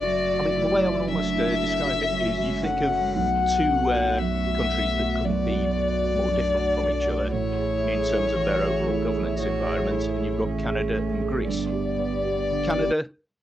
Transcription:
Already playing: F#1 F#2 A3 F#4 D5 E5
0.03 F#3 F#4
0.32 F#4
0.56 A3 E4
0.83 F#4
1.08 F#2 D4 E5
1.35 E4
1.60 A3
1.85 F#4
2.11 F#3 C#4
2.37 F#4
2.63 A3 F#5
2.89 F#4
3.15 B1 A3 B3 F#4 F#5
3.41 F#4
3.67 A3
3.94 F#4
4.19 F#2 B3 E5
4.46 F#4
4.72 A3
4.98 F#4
5.24 F#2 D5
5.50 F#4
5.77 A3
6.02 F#4
6.28 F#2 D4
6.55 F#4
6.81 A3
7.06 F#4
7.31 A1 A2 A3 E4 G#4 C#5 E5
7.59 G#4
7.84 A3
8.10 G#4
8.36 E3 F#4
8.62 G#4
8.87 A3 E4
9.13 G#4
9.39 E3 F#4 C#5
9.66 G#4
9.91 A3 E4
10.18 G#4
10.44 E3 C#4
10.69 G#4
10.96 A3
11.21 G#4
11.45 G1 G2 B3 G4 D5
11.73 G4
11.99 B3
12.25 G4
12.51 D3
12.76 G4

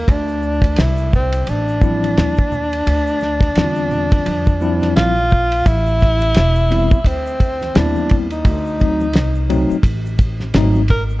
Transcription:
Already playing: A#3
0.08 D2 D4, kick, ride, shaker
0.28 shaker
0.42 shaker
0.62 kick, ride, high conga, shaker
0.76 C2 E4, snare, hi-hat pedal, ride, shaker
0.97 shaker
1.13 C4, kick, low conga, shaker
1.32 ride, shaker
1.47 A1 D4, ride, shaker
1.68 shaker
1.81 F3 G3 C4 E4, kick, shaker
2.03 ride, high conga, shaker
2.17 D#2, snare, hi-hat pedal, ride, low conga, shaker
2.37 kick, high conga, shaker
2.52 low conga, shaker
2.72 ride, shaker
2.86 D2, ride, shaker
3.07 shaker
3.20 snare, shaker
3.40 kick, ride, high conga, shaker
3.55 E2 D3 G3 C4 E4, snare, hi-hat pedal, ride, shaker
3.64 F4
3.76 shaker
3.91 low conga, shaker
4.11 kick, ride, shaker
4.25 F2, ride, shaker
4.46 kick, shaker
4.61 F3 G3 C4 E4, shaker
4.82 snare, ride, high conga, shaker
4.96 A#1 F4, snare, hi-hat pedal, ride, low conga, shaker
5.16 high conga, shaker
5.31 kick, low conga, shaker
5.51 ride, shaker
5.65 A1 E4, kick, ride, shaker
5.86 shaker
6.00 kick, ride, shaker
6.20 ride, high conga, shaker
6.34 E1, snare, hi-hat pedal, ride, shaker
6.55 shaker
6.70 G3 B3 C4 E4, ride, low conga, shaker
6.91 muted upright bass stroke, kick, shaker
7.04 D2 C4, kick, ride, shaker
7.26 shaker
7.40 kick, ride, shaker
7.61 snare, ride, high conga, shaker
7.75 D#2 G3 B3 C4 D4 E4, snare, hi-hat pedal, ride, low conga, shaker
7.96 high conga, shaker
8.09 kick, ride, low conga, shaker
8.30 D#4, ride, shaker
8.45 D2, kick, ride, shaker
8.66 shaker
8.79 F#3 A3 C4 D#4, kick, ride, shaker
9.00 high conga, shaker
9.13 C2, snare, hi-hat pedal, ride, shaker
9.35 shaker
9.49 F#3 A3 C4 D#4, ride, low conga, shaker
9.70 muted upright bass stroke, shaker
9.83 A1, kick, ride, shaker
10.06 shaker
10.19 kick, ride, shaker
10.40 snare, high conga, shaker
10.54 G#1 F#3 A3 C4 D#4, snare, hi-hat pedal, ride, low conga, shaker
10.75 high conga, shaker
10.88 A#4, kick, ride, low conga, shaker
11.09 shaker

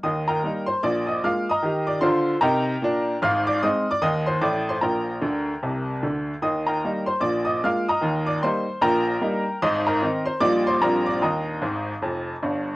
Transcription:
0.03 D#2 D#3 D#5 D#6
0.28 A#4 G5 A#5
0.43 G3 A#3 D#4
0.66 C5 C6
0.83 A#1 A#2 D5 D6
1.07 D#5 D#6
1.24 G#3 A#3 F4 F5 D6 F6
1.50 D#5 A#5 D#6
1.63 D#3 G4
1.87 D5 D6
2.01 D3 F4 C5 C6
2.41 C3 D#4 A#4 G5 A#5
2.82 A#2 D4
3.22 G#1 G#2 F5 F6
3.47 D5 D6
3.63 G#3 C4 D#4 D#5 C6 D#6
3.91 D5 D6
4.02 D#2 D#3 D#5 D#6
4.26 C5 C6
4.41 A1 A2 D5 D6
4.69 C5 C6
4.81 A#1 A#2 A#4 G5 A#5
5.21 D2 D3
5.63 C2 C3
6.03 D2 D3
6.42 D#2 D#3 D#5 D#6
6.67 A#4 G5 A#5
6.84 G3 A#3 D#4
7.06 C5 C6
7.20 A#1 A#2 D5 D6
7.45 D#5 D#6
7.64 G#3 A#3 F4 F5 D6 F6
7.88 D#5 A#5 D#6
8.01 D#2 D#3
8.26 D5 D6
8.43 G3 A#3 D#4 C5 C6
8.81 A#1 A#2 A#4 G5 A#5
9.21 G3 A#3 D#4
9.62 G#1 G#2 D#5 D#6
9.87 A#4 D#5 A#5
10.02 D#3 C4 D#4
10.25 C5 C6
10.40 A#1 A#2 G3 A#3 D#4 D5 D6
10.67 C5 C6
10.81 A#1 A#2 G3 C4 D4 A#4 A#5
11.06 D5 D6
11.21 D#2 D#3 D#5 A#5 D#6
11.62 G#1 G#2
12.02 F1 F2
12.43 G1 G2

